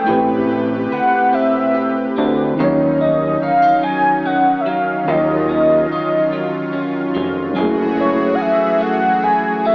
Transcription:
Already playing: clean electric guitar A3 E4, analog synth pad A3, soft synth lead G5
0.04 analog synth pad C3 G4 B4, tine electric piano A3 E4, clean electric guitar A3 B4
0.09 analog synth bass A1, tine electric piano G4 B4
0.14 tine electric piano C4
0.49 clean electric guitar G4
0.92 analog synth bass D2, clean electric guitar B4, soft synth lead F#5
1.33 clean electric guitar C4, soft synth lead E5
1.75 clean electric guitar G4
2.17 analog synth bass D2, clean electric guitar C4
2.54 tine electric piano D#3 D#4, analog synth pad D#3 C#4 D#4
2.58 analog synth bass D#2, clean electric guitar D#3 F4, analog synth pad F#3, tine electric piano F#3 C#4
2.64 tine electric piano C#5
3.01 clean electric guitar C#4, soft synth lead D#5
3.42 analog synth bass D#2, clean electric guitar D#4, soft synth lead F5
3.62 clean electric guitar F4
3.83 clean electric guitar F#3, soft synth lead G#5
4.26 clean electric guitar C#4, soft synth lead F#5
4.61 soft synth lead E5
4.66 clean electric guitar F#3, soft synth lead F5
5.05 analog synth bass D#2, tine electric piano D#3 D#4, clean electric guitar D#3, analog synth pad F4
5.09 tine electric piano F#3 F4, clean electric guitar F4, soft synth lead D#5
5.14 tine electric piano D#5
5.49 clean electric guitar C#4
5.92 analog synth bass F1, clean electric guitar F4
6.33 clean electric guitar F#3
6.73 clean electric guitar C#4
7.15 analog synth bass F1, clean electric guitar F#3
7.54 analog synth pad E3 A3 F#4, tine electric piano F#3 C#4, clean electric guitar F#3 G#4
7.58 analog synth bass F#1, tine electric piano E4 G#4, analog synth pad G#4
7.63 tine electric piano A3
7.97 clean electric guitar E4, soft synth lead C#5
8.35 clean electric guitar G#4, soft synth lead F#5
8.41 analog synth bass A1, soft synth lead E5
8.81 clean electric guitar A3, soft synth lead F#5
9.23 clean electric guitar E4, soft synth lead G#5
9.65 clean electric guitar A3, soft synth lead E5

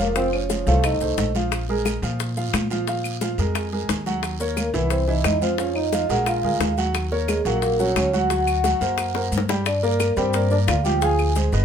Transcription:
Already playing: upright bass F1
0.00 grand piano F3 F4 F5, trombone A#3, vibraphone A#4
0.16 grand piano F3 F4 F5, trombone C4, vibraphone C5, high bongo, high conga, long guiro, maracas
0.33 trombone C#4, vibraphone C#5, high conga, claves
0.50 grand piano F3 F4 F5, high bongo, high conga, short guiro, maracas
0.67 upright bass C2, grand piano A3 A4 C5, trombone F4, vibraphone F5, high bongo, high conga, short guiro, maracas
0.84 trombone D#4, vibraphone D#5, high bongo, high conga, long guiro, claves, maracas
1.01 upright bass C2, grand piano A3 A4 C5, high bongo, high conga, maracas
1.18 upright bass A#1, high bongo, low bongo, high conga, short guiro, maracas
1.35 grand piano F3 F4 F5, high bongo, high conga, short guiro, maracas
1.52 high bongo, high conga, long guiro, claves, maracas
1.69 grand piano G#3 G#4 A#4, high bongo, high conga
1.85 high bongo, high conga, short guiro, claves, maracas
2.02 upright bass A#2, grand piano F3 F4 F5, high bongo, high conga, short guiro, maracas
2.20 high bongo, high conga, long guiro, maracas
2.37 grand piano F3 F4 F5, high bongo, high conga, maracas
2.53 upright bass A#2, high bongo, low bongo, high conga, short guiro, claves, maracas
2.70 grand piano F3 F4 F5, high conga, short guiro, maracas
2.87 grand piano F3 F4 F5, high bongo, high conga, long guiro, maracas
3.04 high conga, claves, maracas
3.21 grand piano F3 F4 F5, high bongo, high conga, short guiro, maracas
3.38 upright bass F2, grand piano G#3 G#4 A#4, high bongo, high conga, short guiro, maracas
3.55 high bongo, high conga, long guiro, claves, maracas
3.72 grand piano G#3 G#4 A#4, high bongo, high conga
3.89 upright bass D#2, high bongo, low bongo, high conga, short guiro, maracas
4.06 grand piano F#3 F#4 F#5, high bongo, high conga, short guiro, maracas
4.23 high bongo, long guiro, claves, maracas
4.40 grand piano A#3 A#4 C#5, high bongo, high conga, maracas
4.57 trombone A#3, vibraphone A#4, high bongo, high conga, short guiro, claves, maracas
4.74 upright bass C2, grand piano E3 E4 E5, trombone B3, vibraphone B4, high bongo, high conga, short guiro, maracas
4.90 trombone C4, vibraphone C5, high bongo, high conga, long guiro, maracas
5.07 grand piano E3 E4 E5, trombone D#4, vibraphone D#5, high bongo, high conga
5.24 upright bass F2, trombone D#4, vibraphone D#5, high bongo, low bongo, high conga, short guiro, claves, maracas
5.41 grand piano F3 F4 F5, trombone C4, vibraphone C5, high conga, short guiro, maracas
5.58 grand piano F3 F4 F5, trombone C#4, high bongo, high conga, long guiro, maracas
5.75 trombone D#4, vibraphone D#5, high conga, claves
5.92 grand piano F3 F4 F5, high bongo, high conga, short guiro, maracas
6.09 upright bass A#1, grand piano G#3 G#4 A#4, trombone F#4, vibraphone F#5, high bongo, short guiro, maracas
6.26 trombone F4, vibraphone F5, high bongo, high conga, long guiro, claves, maracas
6.43 upright bass D2, grand piano G#3 G#4 A#4, high bongo, high conga
6.60 upright bass D#2, high bongo, low bongo, high conga, short guiro, maracas
6.77 grand piano F#3 F#4 F#5, high bongo, high conga, short guiro, maracas
6.94 high bongo, long guiro, claves, maracas
7.11 grand piano A#3 A#4 C#5, high bongo, high conga
7.28 trombone G#3, vibraphone G#4, high bongo, high conga, short guiro, claves, maracas
7.45 upright bass A#1, grand piano F#3 F#4 F#5, trombone A#3, vibraphone A#4, high bongo, short guiro, maracas
7.62 trombone A#3, vibraphone A#4, high bongo, high conga, long guiro, maracas
7.79 grand piano F#3 F#4 F#5, trombone C#4, vibraphone C#5, high bongo, high conga, maracas
7.96 upright bass D2, trombone C#4, vibraphone C#5, high bongo, low bongo, high conga, short guiro, claves, maracas
8.13 grand piano F#3 F#4 F#5, trombone F#4, vibraphone F#5, high conga, short guiro, maracas
8.30 grand piano F#3 F#4 F#5, high bongo, long guiro, maracas
8.47 high conga, claves, maracas
8.64 grand piano F#3 F#4 F#5, high bongo, high conga, short guiro, maracas
8.81 upright bass F#2, grand piano A#3 A#4 C5, high bongo, short guiro, maracas
8.98 high bongo, high conga, long guiro, claves, maracas
9.15 grand piano A#3 A#4 C5, high bongo, high conga
9.32 upright bass G2, high conga, short guiro, maracas
9.38 low bongo
9.49 grand piano G3 G4 G5, low bongo, high conga, short guiro, maracas
9.66 trombone D4, vibraphone D5, high bongo, long guiro, claves, maracas
9.83 grand piano A#3 A#4 D5, trombone A#3, vibraphone A#4, high bongo, high conga, maracas
10.00 high bongo, high conga, short guiro, claves, maracas
10.17 upright bass G2, grand piano G3 G4 G5, trombone C4, vibraphone C5, high bongo, high conga, short guiro, maracas
10.33 grand piano A#3 A#4 D5, high bongo, high conga, long guiro, maracas
10.51 grand piano A#3 A#4 D5, trombone D4, vibraphone D5, high bongo, high conga, maracas
10.67 upright bass D2, trombone F4, vibraphone F5, high bongo, low bongo, high conga, short guiro, claves, maracas
10.84 grand piano F3 F4 F5, trombone G4, vibraphone G5, high conga, short guiro, maracas
11.01 grand piano F3 F4 F5, trombone G#4, vibraphone G#5, high bongo, long guiro, maracas
11.19 high bongo, high conga, claves, maracas
11.35 grand piano G#3 G#4 C5, high bongo, high conga, short guiro, maracas
11.52 upright bass G1, grand piano B3 B4 D#5, high conga, short guiro, maracas

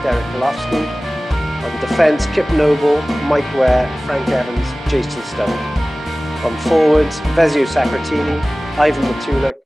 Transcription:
Already playing: overdriven electric guitar A#2 D3 F3 A#3 D4, trumpet F4
0.12 picked electric bass A#2, overdriven electric guitar A#2 D3 F3 A#3 D4, kick, open hi-hat
0.42 overdriven electric guitar A#2 D3 F3 A#3 D4, trumpet D5, open hi-hat
0.57 picked electric bass A#1, trumpet D#5
0.72 overdriven electric guitar A#2 D3 F3 A#3 D4, snare, open hi-hat
1.02 picked electric bass D2, overdriven electric guitar A#2 D3 F3 A#3 D4, trumpet D5, open hi-hat
1.31 picked electric bass D#2, overdriven electric guitar D#3 G3 A#3 D#4, trumpet A#4, kick, open hi-hat
1.59 overdriven electric guitar D#3 G3 A#3 D#4, trumpet G4, open hi-hat
1.76 picked electric bass D#2
1.90 overdriven electric guitar D#3 G3 A#3 D#4, snare, open hi-hat
2.19 picked electric bass G2, overdriven electric guitar D#3 G3 A#3 D#4, trumpet G4, kick, open hi-hat
2.49 picked electric bass D#3, overdriven electric guitar D#3 G3 A#3 D#4, kick, open hi-hat
2.79 overdriven electric guitar D#3 G3 A#3 D#4, trumpet D#4, open hi-hat
2.94 picked electric bass D#2, trumpet F4
3.08 overdriven electric guitar D#3 G3 A#3 D#4, snare, open hi-hat
3.38 picked electric bass A1, overdriven electric guitar D#3 G3 A#3 D#4, trumpet G4, open hi-hat
3.67 picked electric bass D2, overdriven electric guitar D3 G3 A#3 D4, kick, open hi-hat
3.97 overdriven electric guitar D3 G3 A#3 D4, trumpet A#4, open hi-hat
4.13 picked electric bass D2
4.26 overdriven electric guitar D3 G3 A#3 D4, snare, open hi-hat
4.56 picked electric bass C3, overdriven electric guitar D3 G3 A#3 D4, kick, open hi-hat
4.86 picked electric bass D3, overdriven electric guitar D3 G3 A#3 D4, kick, open hi-hat
5.16 overdriven electric guitar D3 G3 A#3 D4, trumpet A#4, open hi-hat
5.32 picked electric bass D2, trumpet C5
5.46 overdriven electric guitar D3 G3 A#3 D4, snare, open hi-hat
5.76 picked electric bass D#2, overdriven electric guitar D#3 G3 A#3 D#4, trumpet A#4, kick, open hi-hat
6.05 picked electric bass D#2, overdriven electric guitar D#3 G3 A#3 D#4, open hi-hat
6.35 overdriven electric guitar D#3 G3 A#3 D#4, trumpet F4, open hi-hat
6.51 picked electric bass D#2
6.65 overdriven electric guitar D#3 G3 A#3 D#4, trumpet G4, snare, open hi-hat
6.95 picked electric bass G2, overdriven electric guitar D#3 G3 A#3 D#4, kick, open hi-hat
7.24 picked electric bass D#3, overdriven electric guitar D#3 G3 A#3 D#4, trumpet F4, kick, open hi-hat
7.54 overdriven electric guitar D#3 G3 A#3 D#4, trumpet A#4, open hi-hat
7.70 picked electric bass D#2
7.84 overdriven electric guitar D#3 G3 A#3 D#4, snare, open hi-hat
8.14 picked electric bass F2, overdriven electric guitar D#3 G3 A#3 D#4, snare
8.28 floor tom
8.43 picked electric bass A#1, overdriven electric guitar A#2 D3 F3 A#3 D4, trumpet G4, kick, open hi-hat
8.72 overdriven electric guitar A#2 D3 F3 A#3 D4, trumpet F4, open hi-hat
8.88 picked electric bass A#1
9.02 overdriven electric guitar A#2 D3 F3 A#3 D4, trumpet F4, snare, open hi-hat
9.32 picked electric bass D2, overdriven electric guitar A#2 D3 F3 A#3 D4, trumpet A#4, kick, open hi-hat

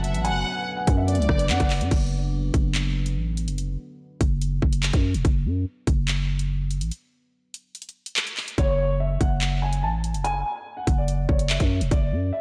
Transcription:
Already playing: 808-style bass F#1, ambient pad D3 F#3 B3
0.04 violin section E5, closed hi-hat
0.14 808-style bass A1, closed hi-hat
0.25 violin section F#5, grand piano G#5, closed hi-hat
0.30 808-style bass F#1
0.77 grand piano F#5
0.87 808-style bass F#2, kick, closed hi-hat
0.97 grand piano E5
1.08 grand piano D5, violin section D5, closed hi-hat
1.15 808-style bass C#2, closed hi-hat
1.22 closed hi-hat
1.29 808-style bass F#1, kick, cross-stick
1.39 closed hi-hat
1.50 808-style bass F#2, grand piano F#5, clap, closed hi-hat
1.60 808-style bass F#1, kick, cross-stick, closed hi-hat
1.70 clap, open hi-hat
1.81 808-style bass F#2, closed hi-hat
1.91 808-style bass F#1, kick, closed hi-hat, crash
2.54 808-style bass F#1, kick, closed hi-hat
2.75 clap, closed hi-hat
3.06 closed hi-hat
3.16 808-style bass A1
3.37 closed hi-hat
3.48 808-style bass F#1, closed hi-hat
3.58 closed hi-hat
4.21 808-style bass F#1, kick, closed hi-hat
4.42 closed hi-hat
4.62 808-style bass F#1, kick
4.73 closed hi-hat
4.83 clap, closed hi-hat
4.93 808-style bass F#2, kick, closed hi-hat
5.14 808-style bass E1, closed hi-hat
5.25 808-style bass F#1, kick, closed hi-hat
5.46 808-style bass F#2
5.87 808-style bass F#1, kick, closed hi-hat
6.08 clap, closed hi-hat
6.39 closed hi-hat
6.71 closed hi-hat
6.81 808-style bass A1, closed hi-hat
6.91 closed hi-hat
7.54 closed hi-hat
7.75 closed hi-hat
7.82 closed hi-hat
7.89 closed hi-hat
8.06 closed hi-hat
8.16 clap, closed hi-hat
8.27 closed hi-hat
8.37 clap, open hi-hat
8.48 closed hi-hat
8.58 808-style bass F#1, grand piano C#5, kick, closed hi-hat
9.00 grand piano E5
9.21 808-style bass F#1, grand piano F#5, kick, closed hi-hat
9.41 clap, closed hi-hat
9.62 grand piano G#5
9.73 closed hi-hat
9.83 808-style bass A1, grand piano A5
10.04 closed hi-hat
10.14 808-style bass F#1, closed hi-hat
10.24 grand piano G#5, closed hi-hat
10.77 grand piano F#5
10.87 808-style bass F#1, kick, closed hi-hat
10.98 grand piano D5
11.08 closed hi-hat
11.29 808-style bass F#1, grand piano C#5, kick
11.39 closed hi-hat
11.50 grand piano E5, clap, closed hi-hat
11.60 808-style bass F#2, kick, closed hi-hat
11.81 808-style bass E1, closed hi-hat
11.91 808-style bass F#1, grand piano D5, kick, closed hi-hat
12.12 808-style bass F#2
12.33 grand piano E5

